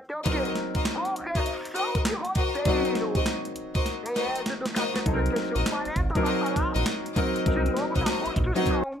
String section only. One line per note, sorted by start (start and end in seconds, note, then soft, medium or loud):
0.25 0.48 F#4 medium
0.25 0.48 A#4 medium
0.25 0.48 C5 medium
0.25 0.48 D#5 loud
0.75 0.91 F#4 medium
0.75 0.91 A#4 medium
0.75 0.91 C5 medium
0.75 0.91 D#5 medium
1.35 1.51 F#4 medium
1.35 1.51 A#4 medium
1.35 1.51 C5 medium
1.35 1.51 D#5 medium
1.75 1.98 F#4 medium
1.75 1.98 A#4 medium
1.75 1.98 C5 medium
1.75 1.98 D#5 medium
2.36 2.58 F#4 medium
2.36 2.58 A#4 medium
2.36 2.58 C5 medium
2.36 2.58 D#5 medium
2.65 2.88 F#4 loud
2.65 2.88 A#4 medium
2.65 2.88 C5 medium
2.65 2.88 D#5 loud
3.15 3.31 F#4 medium
3.15 3.31 A#4 medium
3.15 3.31 C5 medium
3.15 3.32 D#5 medium
3.75 3.91 F#4 medium
3.75 3.91 A#4 medium
3.75 3.91 C5 medium
3.75 3.91 D#5 medium
4.16 4.38 F#4 medium
4.16 4.38 A#4 medium
4.16 4.38 C5 medium
4.16 4.38 D#5 medium
4.75 4.98 F#4 medium
4.75 4.98 A#4 medium
4.75 4.98 C5 medium
4.75 4.98 D#5 medium
5.55 5.71 F#4 medium
5.55 5.71 A#4 medium
5.55 5.71 C5 medium
5.55 5.71 D#5 medium
6.25 6.48 F#4 medium
6.25 6.48 A#4 medium
6.25 6.48 C5 medium
6.25 6.48 D#5 medium
6.75 6.91 F#4 medium
6.75 6.91 A#4 medium
6.75 6.91 C5 medium
6.75 6.91 D#5 medium
7.16 7.38 F#4 medium
7.16 7.38 A#4 medium
7.16 7.38 C5 medium
7.16 7.38 D#5 medium
7.95 8.04 F#4 medium
7.95 8.05 A#4 medium
7.95 8.05 C5 medium
7.95 8.05 D#5 medium
8.05 8.28 F#4 medium
8.05 8.28 A#4 medium
8.05 8.28 C5 medium
8.05 8.28 D#5 medium
8.55 8.71 F#4 medium
8.55 8.71 A#4 medium
8.55 8.71 C5 medium
8.55 8.71 D#5 medium